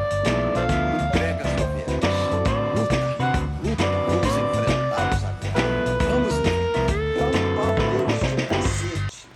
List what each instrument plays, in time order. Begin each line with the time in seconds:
Already playing: harmonica D5
0.10 fingered electric bass G1, closed hi-hat
0.23 fingered electric bass B1, clean electric guitar G2 F3 B3 E4, reed electric piano A#3 D#4 E4 G#4, snare, closed hi-hat
0.54 fingered electric bass B1, reed electric piano B3 D4 F4 A4, harmonica C5 D5 F5, closed hi-hat
0.69 fingered electric bass D2, clean electric guitar G2 F3 B3 E4, kick, snare, closed hi-hat
0.99 fingered electric bass D2, closed hi-hat
1.10 fingered electric bass F2, upright piano C#5, kick, closed hi-hat
1.15 upright piano D5, snare
1.31 upright piano E5
1.43 fingered electric bass C#2, clean electric guitar G2 F3 B3 E4, upright piano D5, snare, closed hi-hat
1.57 fingered electric bass D2, upright piano C5, kick, closed hi-hat
1.87 fingered electric bass D2, reed electric piano C4 E4 F#4 B4, snare, closed hi-hat
2.01 fingered electric bass F#2, clean electric guitar D3 C4 F#4 B4, harmonica D5, snare, closed hi-hat
2.31 fingered electric bass F#2, reed electric piano C4 E4 F#4 A4, closed hi-hat
2.45 fingered electric bass A2, clean electric guitar D3 C4 F#4 B4, harmonica D5, kick, snare, closed hi-hat
2.74 fingered electric bass A2, closed hi-hat
2.90 fingered electric bass C3, kick, snare, closed hi-hat
3.19 fingered electric bass C3, clean electric guitar D3 C4 F#4 B4, harmonica F#5, closed hi-hat
3.34 fingered electric bass D2, kick, closed hi-hat
3.63 fingered electric bass D2, snare, closed hi-hat
3.78 fingered electric bass F#2, clean electric guitar D3 C4 F#4 B4, snare, closed hi-hat
3.82 harmonica D5
4.07 fingered electric bass F#2, reed electric piano C4 E4 F#4 B4, snare, closed hi-hat
4.23 fingered electric bass A2, clean electric guitar D3 C4 F#4 B4, harmonica D5, kick, snare, closed hi-hat
4.53 fingered electric bass A2, closed hi-hat
4.67 fingered electric bass C3, kick, snare, closed hi-hat
4.97 fingered electric bass F#1, clean electric guitar D3 C4 F#4 B4, harmonica F#5, snare, closed hi-hat
5.11 fingered electric bass G1, kick, closed hi-hat
5.41 fingered electric bass G1, snare, closed hi-hat
5.55 fingered electric bass B1, clean electric guitar G2 F3 B3 E4, reed electric piano B3 E4 F4 A4, harmonica E4 G4 B4, snare, closed hi-hat
5.86 fingered electric bass B1, closed hi-hat
6.00 fingered electric bass D2, clean electric guitar G2 F3 B3 E4, harmonica B4, kick, closed hi-hat
6.30 fingered electric bass D2, harmonica A#4, closed hi-hat
6.44 fingered electric bass F2, kick, snare, closed hi-hat
6.74 fingered electric bass C2, clean electric guitar G2 F3 B3 E4, snare, closed hi-hat
6.88 fingered electric bass D2, harmonica A4, kick, closed hi-hat
7.16 reed electric piano C4 E4 F#4 B4, closed hi-hat
7.20 fingered electric bass D2
7.32 fingered electric bass F#2, clean electric guitar D3 C4 F#4 B4, snare, closed hi-hat
7.61 fingered electric bass F#2, upright piano B4 D#5, closed hi-hat
7.65 upright piano E5
7.77 fingered electric bass A2, clean electric guitar D3 C4 F#4 B4, upright piano B4 E5, kick, snare
7.94 upright piano B4 E5
8.07 fingered electric bass A2, upright piano A4 D5, snare
8.21 fingered electric bass C3, upright piano C5, kick, snare
8.37 snare
8.49 fingered electric bass F#1, reed electric piano G2 B3 E4 F4 G4, clean electric guitar C4 B4, snare
8.53 clean electric guitar D3 F#4
8.64 fingered electric bass G1, kick, crash
8.95 fingered electric bass G1, closed hi-hat